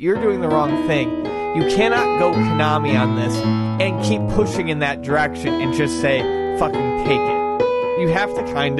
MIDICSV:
0, 0, Header, 1, 2, 480
1, 0, Start_track
1, 0, Key_signature, 4, "major"
1, 0, Tempo, 546946
1, 140, Time_signature, 4, 2, 24, 8
1, 7714, End_track
2, 0, Start_track
2, 0, Title_t, "Steel-string acoustic guitar"
2, 0, Program_c, 0, 25
2, 132, Note_on_c, 0, 40, 73
2, 138, Note_on_c, 0, 59, 45
2, 442, Note_on_c, 0, 64, 69
2, 523, Note_off_c, 0, 64, 0
2, 557, Note_off_c, 0, 59, 0
2, 561, Note_on_c, 0, 63, 58
2, 603, Note_on_c, 0, 64, 77
2, 604, Note_off_c, 0, 40, 0
2, 615, Note_on_c, 0, 40, 68
2, 1092, Note_off_c, 0, 64, 0
2, 1094, Note_off_c, 0, 40, 0
2, 1094, Note_off_c, 0, 63, 0
2, 1096, Note_on_c, 0, 68, 81
2, 1105, Note_on_c, 0, 40, 67
2, 1405, Note_off_c, 0, 68, 0
2, 1406, Note_on_c, 0, 59, 44
2, 1408, Note_on_c, 0, 67, 86
2, 1564, Note_off_c, 0, 40, 0
2, 1575, Note_on_c, 0, 40, 63
2, 1722, Note_off_c, 0, 67, 0
2, 1725, Note_on_c, 0, 68, 88
2, 1869, Note_off_c, 0, 59, 0
2, 1880, Note_on_c, 0, 59, 40
2, 2039, Note_off_c, 0, 68, 0
2, 2043, Note_on_c, 0, 68, 94
2, 2056, Note_on_c, 0, 45, 71
2, 2058, Note_off_c, 0, 40, 0
2, 2062, Note_off_c, 0, 59, 0
2, 2140, Note_off_c, 0, 68, 0
2, 2140, Note_on_c, 0, 69, 94
2, 2521, Note_off_c, 0, 69, 0
2, 2525, Note_on_c, 0, 64, 80
2, 2530, Note_off_c, 0, 45, 0
2, 2541, Note_on_c, 0, 45, 67
2, 2839, Note_on_c, 0, 59, 46
2, 2931, Note_off_c, 0, 59, 0
2, 2931, Note_on_c, 0, 61, 39
2, 2998, Note_off_c, 0, 45, 0
2, 3009, Note_on_c, 0, 45, 70
2, 3308, Note_off_c, 0, 61, 0
2, 3319, Note_on_c, 0, 61, 45
2, 3481, Note_off_c, 0, 64, 0
2, 3481, Note_on_c, 0, 63, 80
2, 3493, Note_on_c, 0, 44, 63
2, 3783, Note_off_c, 0, 44, 0
2, 3787, Note_on_c, 0, 42, 59
2, 3960, Note_off_c, 0, 61, 0
2, 3973, Note_off_c, 0, 63, 0
2, 3975, Note_off_c, 0, 45, 0
2, 3976, Note_off_c, 0, 42, 0
2, 3983, Note_on_c, 0, 40, 75
2, 4465, Note_off_c, 0, 40, 0
2, 4469, Note_on_c, 0, 40, 71
2, 4795, Note_on_c, 0, 64, 81
2, 4940, Note_off_c, 0, 40, 0
2, 4944, Note_on_c, 0, 40, 71
2, 5249, Note_on_c, 0, 59, 43
2, 5415, Note_off_c, 0, 40, 0
2, 5426, Note_on_c, 0, 40, 70
2, 5433, Note_off_c, 0, 64, 0
2, 5437, Note_on_c, 0, 67, 81
2, 5897, Note_off_c, 0, 40, 0
2, 5908, Note_off_c, 0, 67, 0
2, 5908, Note_on_c, 0, 40, 71
2, 5913, Note_on_c, 0, 68, 84
2, 6178, Note_off_c, 0, 68, 0
2, 6189, Note_on_c, 0, 68, 91
2, 6372, Note_off_c, 0, 40, 0
2, 6382, Note_on_c, 0, 40, 65
2, 6664, Note_off_c, 0, 68, 0
2, 6667, Note_on_c, 0, 71, 92
2, 6856, Note_off_c, 0, 40, 0
2, 6866, Note_on_c, 0, 40, 64
2, 7151, Note_off_c, 0, 71, 0
2, 7170, Note_on_c, 0, 68, 44
2, 7329, Note_off_c, 0, 40, 0
2, 7339, Note_on_c, 0, 40, 72
2, 7714, Note_off_c, 0, 40, 0
2, 7714, Note_off_c, 0, 59, 0
2, 7714, Note_off_c, 0, 68, 0
2, 7714, End_track
0, 0, End_of_file